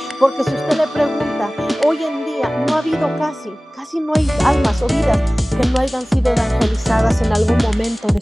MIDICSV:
0, 0, Header, 1, 8, 480
1, 0, Start_track
1, 0, Key_signature, 2, "major"
1, 0, Tempo, 491803
1, 214, Time_signature, 4, 2, 24, 8
1, 7979, End_track
2, 0, Start_track
2, 0, Title_t, "String machine"
2, 0, Program_c, 0, 50
2, 0, Note_on_c, 0, 86, 79
2, 4064, Note_off_c, 0, 86, 0
2, 7979, End_track
3, 0, Start_track
3, 0, Title_t, "Analog synth pad"
3, 0, Program_c, 1, 89
3, 0, Note_on_c, 1, 64, 70
3, 0, Note_on_c, 1, 71, 83
3, 0, Note_on_c, 1, 78, 72
3, 214, Note_on_c, 1, 62, 79
3, 370, Note_on_c, 1, 69, 81
3, 506, Note_off_c, 1, 64, 0
3, 506, Note_off_c, 1, 71, 0
3, 507, Note_off_c, 1, 78, 0
3, 536, Note_on_c, 1, 76, 76
3, 1414, Note_off_c, 1, 62, 0
3, 1478, Note_on_c, 1, 83, 77
3, 2135, Note_on_c, 1, 59, 72
3, 2525, Note_off_c, 1, 69, 0
3, 2525, Note_off_c, 1, 76, 0
3, 2525, Note_off_c, 1, 83, 0
3, 3095, Note_off_c, 1, 59, 0
3, 7979, End_track
4, 0, Start_track
4, 0, Title_t, "Grand piano"
4, 0, Program_c, 2, 0
4, 453, Note_on_c, 2, 50, 87
4, 453, Note_on_c, 2, 66, 81
4, 454, Note_on_c, 2, 62, 80
4, 454, Note_on_c, 2, 69, 81
4, 454, Note_on_c, 2, 73, 81
4, 454, Note_on_c, 2, 74, 94
4, 685, Note_off_c, 2, 50, 0
4, 685, Note_off_c, 2, 62, 0
4, 685, Note_off_c, 2, 66, 0
4, 685, Note_off_c, 2, 69, 0
4, 685, Note_off_c, 2, 73, 0
4, 685, Note_off_c, 2, 74, 0
4, 934, Note_on_c, 2, 57, 74
4, 934, Note_on_c, 2, 62, 67
4, 934, Note_on_c, 2, 64, 65
4, 934, Note_on_c, 2, 67, 68
4, 934, Note_on_c, 2, 69, 67
4, 934, Note_on_c, 2, 76, 79
4, 1147, Note_off_c, 2, 57, 0
4, 1147, Note_off_c, 2, 62, 0
4, 1147, Note_off_c, 2, 64, 0
4, 1147, Note_off_c, 2, 67, 0
4, 1147, Note_off_c, 2, 69, 0
4, 1147, Note_off_c, 2, 76, 0
4, 1172, Note_on_c, 2, 62, 82
4, 1172, Note_on_c, 2, 67, 81
4, 1172, Note_on_c, 2, 74, 97
4, 1173, Note_on_c, 2, 57, 88
4, 1173, Note_on_c, 2, 64, 80
4, 1173, Note_on_c, 2, 69, 80
4, 1324, Note_off_c, 2, 62, 0
4, 1324, Note_off_c, 2, 64, 0
4, 1324, Note_off_c, 2, 67, 0
4, 1324, Note_off_c, 2, 69, 0
4, 1324, Note_off_c, 2, 74, 0
4, 1325, Note_off_c, 2, 57, 0
4, 1542, Note_on_c, 2, 57, 73
4, 1542, Note_on_c, 2, 64, 64
4, 1542, Note_on_c, 2, 69, 64
4, 1542, Note_on_c, 2, 74, 79
4, 1543, Note_on_c, 2, 62, 66
4, 1543, Note_on_c, 2, 67, 66
4, 1679, Note_off_c, 2, 57, 0
4, 1679, Note_off_c, 2, 62, 0
4, 1679, Note_off_c, 2, 64, 0
4, 1679, Note_off_c, 2, 67, 0
4, 1679, Note_off_c, 2, 69, 0
4, 1679, Note_off_c, 2, 74, 0
4, 2374, Note_on_c, 2, 47, 88
4, 2374, Note_on_c, 2, 62, 83
4, 2374, Note_on_c, 2, 66, 78
4, 2374, Note_on_c, 2, 69, 83
4, 2374, Note_on_c, 2, 71, 82
4, 2374, Note_on_c, 2, 74, 98
4, 2605, Note_off_c, 2, 47, 0
4, 2605, Note_off_c, 2, 62, 0
4, 2605, Note_off_c, 2, 66, 0
4, 2605, Note_off_c, 2, 69, 0
4, 2605, Note_off_c, 2, 71, 0
4, 2605, Note_off_c, 2, 74, 0
4, 2854, Note_on_c, 2, 52, 71
4, 2854, Note_on_c, 2, 69, 68
4, 2854, Note_on_c, 2, 71, 69
4, 2854, Note_on_c, 2, 76, 80
4, 2855, Note_on_c, 2, 62, 68
4, 2855, Note_on_c, 2, 66, 67
4, 3067, Note_off_c, 2, 52, 0
4, 3067, Note_off_c, 2, 69, 0
4, 3067, Note_off_c, 2, 71, 0
4, 3067, Note_off_c, 2, 76, 0
4, 3068, Note_off_c, 2, 62, 0
4, 3068, Note_off_c, 2, 66, 0
4, 4294, Note_on_c, 2, 50, 95
4, 4294, Note_on_c, 2, 61, 89
4, 4294, Note_on_c, 2, 62, 87
4, 4294, Note_on_c, 2, 66, 88
4, 4294, Note_on_c, 2, 69, 86
4, 4294, Note_on_c, 2, 73, 104
4, 4525, Note_off_c, 2, 50, 0
4, 4525, Note_off_c, 2, 61, 0
4, 4525, Note_off_c, 2, 62, 0
4, 4525, Note_off_c, 2, 66, 0
4, 4525, Note_off_c, 2, 69, 0
4, 4525, Note_off_c, 2, 73, 0
4, 4773, Note_on_c, 2, 57, 80
4, 4773, Note_on_c, 2, 62, 73
4, 4773, Note_on_c, 2, 64, 75
4, 4773, Note_on_c, 2, 67, 73
4, 4773, Note_on_c, 2, 69, 73
4, 4773, Note_on_c, 2, 76, 89
4, 4987, Note_off_c, 2, 57, 0
4, 4987, Note_off_c, 2, 62, 0
4, 4987, Note_off_c, 2, 64, 0
4, 4987, Note_off_c, 2, 67, 0
4, 4987, Note_off_c, 2, 69, 0
4, 4987, Note_off_c, 2, 76, 0
4, 5013, Note_on_c, 2, 57, 96
4, 5013, Note_on_c, 2, 62, 89
4, 5013, Note_on_c, 2, 64, 88
4, 5013, Note_on_c, 2, 67, 89
4, 5013, Note_on_c, 2, 69, 86
4, 5013, Note_on_c, 2, 74, 108
4, 5165, Note_off_c, 2, 57, 0
4, 5165, Note_off_c, 2, 62, 0
4, 5165, Note_off_c, 2, 64, 0
4, 5165, Note_off_c, 2, 67, 0
4, 5165, Note_off_c, 2, 69, 0
4, 5165, Note_off_c, 2, 74, 0
4, 5382, Note_on_c, 2, 57, 76
4, 5382, Note_on_c, 2, 62, 70
4, 5382, Note_on_c, 2, 64, 71
4, 5382, Note_on_c, 2, 67, 70
4, 5382, Note_on_c, 2, 69, 69
4, 5382, Note_on_c, 2, 74, 85
4, 5519, Note_off_c, 2, 57, 0
4, 5519, Note_off_c, 2, 62, 0
4, 5519, Note_off_c, 2, 64, 0
4, 5519, Note_off_c, 2, 67, 0
4, 5519, Note_off_c, 2, 69, 0
4, 5519, Note_off_c, 2, 74, 0
4, 6212, Note_on_c, 2, 47, 95
4, 6212, Note_on_c, 2, 62, 89
4, 6212, Note_on_c, 2, 66, 91
4, 6212, Note_on_c, 2, 71, 88
4, 6212, Note_on_c, 2, 74, 110
4, 6213, Note_on_c, 2, 69, 89
4, 6444, Note_off_c, 2, 47, 0
4, 6444, Note_off_c, 2, 62, 0
4, 6444, Note_off_c, 2, 66, 0
4, 6444, Note_off_c, 2, 69, 0
4, 6444, Note_off_c, 2, 71, 0
4, 6444, Note_off_c, 2, 74, 0
4, 6692, Note_on_c, 2, 69, 74
4, 6692, Note_on_c, 2, 71, 75
4, 6692, Note_on_c, 2, 76, 89
4, 6693, Note_on_c, 2, 52, 79
4, 6693, Note_on_c, 2, 62, 75
4, 6693, Note_on_c, 2, 66, 76
4, 6906, Note_off_c, 2, 71, 0
4, 6906, Note_off_c, 2, 76, 0
4, 6907, Note_off_c, 2, 52, 0
4, 6907, Note_off_c, 2, 62, 0
4, 6907, Note_off_c, 2, 66, 0
4, 6907, Note_off_c, 2, 69, 0
4, 6933, Note_on_c, 2, 52, 98
4, 6933, Note_on_c, 2, 62, 91
4, 6933, Note_on_c, 2, 64, 88
4, 6933, Note_on_c, 2, 67, 91
4, 6933, Note_on_c, 2, 71, 90
4, 6933, Note_on_c, 2, 74, 107
4, 7084, Note_off_c, 2, 52, 0
4, 7084, Note_off_c, 2, 64, 0
4, 7084, Note_off_c, 2, 67, 0
4, 7084, Note_off_c, 2, 71, 0
4, 7084, Note_off_c, 2, 74, 0
4, 7085, Note_off_c, 2, 62, 0
4, 7302, Note_on_c, 2, 52, 77
4, 7302, Note_on_c, 2, 62, 73
4, 7302, Note_on_c, 2, 64, 71
4, 7302, Note_on_c, 2, 71, 73
4, 7302, Note_on_c, 2, 74, 85
4, 7303, Note_on_c, 2, 67, 72
4, 7439, Note_off_c, 2, 52, 0
4, 7439, Note_off_c, 2, 62, 0
4, 7439, Note_off_c, 2, 64, 0
4, 7439, Note_off_c, 2, 67, 0
4, 7439, Note_off_c, 2, 71, 0
4, 7439, Note_off_c, 2, 74, 0
4, 7979, End_track
5, 0, Start_track
5, 0, Title_t, "Tenor saxophone"
5, 0, Program_c, 3, 66
5, 4182, Note_on_c, 3, 62, 89
5, 4271, Note_off_c, 3, 62, 0
5, 4293, Note_on_c, 3, 66, 93
5, 4506, Note_off_c, 3, 66, 0
5, 4773, Note_on_c, 3, 64, 90
5, 4877, Note_off_c, 3, 64, 0
5, 4903, Note_on_c, 3, 62, 89
5, 5112, Note_off_c, 3, 62, 0
5, 6102, Note_on_c, 3, 57, 91
5, 6191, Note_off_c, 3, 57, 0
5, 6214, Note_on_c, 3, 57, 91
5, 6297, Note_off_c, 3, 57, 0
5, 6342, Note_on_c, 3, 57, 77
5, 6413, Note_off_c, 3, 57, 0
5, 7979, End_track
6, 0, Start_track
6, 0, Title_t, "FM bass"
6, 0, Program_c, 4, 39
6, 4293, Note_on_c, 4, 38, 97
6, 4502, Note_off_c, 4, 38, 0
6, 4774, Note_on_c, 4, 33, 99
6, 4992, Note_off_c, 4, 33, 0
6, 5013, Note_on_c, 4, 33, 100
6, 5357, Note_off_c, 4, 33, 0
6, 5383, Note_on_c, 4, 33, 99
6, 5494, Note_off_c, 4, 33, 0
6, 6213, Note_on_c, 4, 35, 96
6, 6422, Note_off_c, 4, 35, 0
6, 6693, Note_on_c, 4, 35, 98
6, 6911, Note_off_c, 4, 35, 0
6, 6933, Note_on_c, 4, 40, 98
6, 7277, Note_off_c, 4, 40, 0
6, 7302, Note_on_c, 4, 40, 98
6, 7413, Note_off_c, 4, 40, 0
6, 7979, End_track
7, 0, Start_track
7, 0, Title_t, "Impact"
7, 0, Program_c, 5, 103
7, 4054, Note_on_c, 5, 60, 74
7, 5974, Note_off_c, 5, 60, 0
7, 7979, End_track
8, 0, Start_track
8, 0, Title_t, "Drums"
8, 102, Note_on_c, 9, 26, 57
8, 200, Note_off_c, 9, 26, 0
8, 694, Note_on_c, 9, 38, 106
8, 792, Note_off_c, 9, 38, 0
8, 1655, Note_on_c, 9, 38, 108
8, 1753, Note_off_c, 9, 38, 0
8, 1783, Note_on_c, 9, 26, 80
8, 1881, Note_off_c, 9, 26, 0
8, 2615, Note_on_c, 9, 38, 108
8, 2712, Note_off_c, 9, 38, 0
8, 4053, Note_on_c, 9, 36, 119
8, 4054, Note_on_c, 9, 42, 69
8, 4054, Note_on_c, 9, 49, 104
8, 4151, Note_off_c, 9, 36, 0
8, 4151, Note_off_c, 9, 42, 0
8, 4151, Note_off_c, 9, 49, 0
8, 4184, Note_on_c, 9, 42, 42
8, 4282, Note_off_c, 9, 42, 0
8, 4295, Note_on_c, 9, 46, 106
8, 4392, Note_off_c, 9, 46, 0
8, 4424, Note_on_c, 9, 42, 42
8, 4521, Note_off_c, 9, 42, 0
8, 4533, Note_on_c, 9, 36, 116
8, 4535, Note_on_c, 9, 38, 123
8, 4535, Note_on_c, 9, 42, 71
8, 4631, Note_off_c, 9, 36, 0
8, 4632, Note_off_c, 9, 42, 0
8, 4633, Note_off_c, 9, 38, 0
8, 4664, Note_on_c, 9, 42, 40
8, 4761, Note_off_c, 9, 42, 0
8, 4773, Note_on_c, 9, 46, 110
8, 4871, Note_off_c, 9, 46, 0
8, 4903, Note_on_c, 9, 42, 40
8, 5000, Note_off_c, 9, 42, 0
8, 5013, Note_on_c, 9, 36, 118
8, 5013, Note_on_c, 9, 42, 70
8, 5110, Note_off_c, 9, 42, 0
8, 5111, Note_off_c, 9, 36, 0
8, 5143, Note_on_c, 9, 42, 41
8, 5240, Note_off_c, 9, 42, 0
8, 5253, Note_on_c, 9, 36, 60
8, 5253, Note_on_c, 9, 46, 106
8, 5351, Note_off_c, 9, 36, 0
8, 5351, Note_off_c, 9, 46, 0
8, 5384, Note_on_c, 9, 42, 42
8, 5481, Note_off_c, 9, 42, 0
8, 5493, Note_on_c, 9, 36, 118
8, 5494, Note_on_c, 9, 42, 72
8, 5495, Note_on_c, 9, 38, 126
8, 5591, Note_off_c, 9, 36, 0
8, 5592, Note_off_c, 9, 38, 0
8, 5592, Note_off_c, 9, 42, 0
8, 5625, Note_on_c, 9, 26, 80
8, 5625, Note_on_c, 9, 42, 41
8, 5722, Note_off_c, 9, 26, 0
8, 5722, Note_off_c, 9, 42, 0
8, 5735, Note_on_c, 9, 46, 106
8, 5832, Note_off_c, 9, 46, 0
8, 5864, Note_on_c, 9, 42, 42
8, 5962, Note_off_c, 9, 42, 0
8, 5973, Note_on_c, 9, 36, 127
8, 5975, Note_on_c, 9, 42, 69
8, 6071, Note_off_c, 9, 36, 0
8, 6072, Note_off_c, 9, 42, 0
8, 6104, Note_on_c, 9, 42, 40
8, 6201, Note_off_c, 9, 42, 0
8, 6213, Note_on_c, 9, 36, 65
8, 6214, Note_on_c, 9, 46, 113
8, 6310, Note_off_c, 9, 36, 0
8, 6312, Note_off_c, 9, 46, 0
8, 6344, Note_on_c, 9, 42, 40
8, 6442, Note_off_c, 9, 42, 0
8, 6453, Note_on_c, 9, 36, 121
8, 6455, Note_on_c, 9, 42, 67
8, 6456, Note_on_c, 9, 38, 122
8, 6551, Note_off_c, 9, 36, 0
8, 6553, Note_off_c, 9, 38, 0
8, 6553, Note_off_c, 9, 42, 0
8, 6584, Note_on_c, 9, 42, 41
8, 6682, Note_off_c, 9, 42, 0
8, 6695, Note_on_c, 9, 46, 109
8, 6792, Note_off_c, 9, 46, 0
8, 6824, Note_on_c, 9, 42, 39
8, 6921, Note_off_c, 9, 42, 0
8, 6933, Note_on_c, 9, 36, 125
8, 6935, Note_on_c, 9, 42, 68
8, 7030, Note_off_c, 9, 36, 0
8, 7032, Note_off_c, 9, 42, 0
8, 7063, Note_on_c, 9, 42, 41
8, 7064, Note_on_c, 9, 38, 38
8, 7161, Note_off_c, 9, 42, 0
8, 7162, Note_off_c, 9, 38, 0
8, 7174, Note_on_c, 9, 46, 115
8, 7272, Note_off_c, 9, 46, 0
8, 7304, Note_on_c, 9, 42, 41
8, 7401, Note_off_c, 9, 42, 0
8, 7413, Note_on_c, 9, 36, 124
8, 7414, Note_on_c, 9, 42, 69
8, 7415, Note_on_c, 9, 38, 125
8, 7511, Note_off_c, 9, 36, 0
8, 7512, Note_off_c, 9, 42, 0
8, 7513, Note_off_c, 9, 38, 0
8, 7544, Note_on_c, 9, 26, 80
8, 7544, Note_on_c, 9, 42, 40
8, 7641, Note_off_c, 9, 26, 0
8, 7641, Note_off_c, 9, 42, 0
8, 7654, Note_on_c, 9, 46, 109
8, 7751, Note_off_c, 9, 46, 0
8, 7784, Note_on_c, 9, 42, 41
8, 7881, Note_off_c, 9, 42, 0
8, 7893, Note_on_c, 9, 36, 123
8, 7894, Note_on_c, 9, 42, 66
8, 7979, Note_off_c, 9, 36, 0
8, 7979, Note_off_c, 9, 42, 0
8, 7979, End_track
0, 0, End_of_file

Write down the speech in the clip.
porque si usted le pregunta, hoy en día no ha habido casi, casi no hay almas o vidas que no hayan sido evangelizadas en algún momento de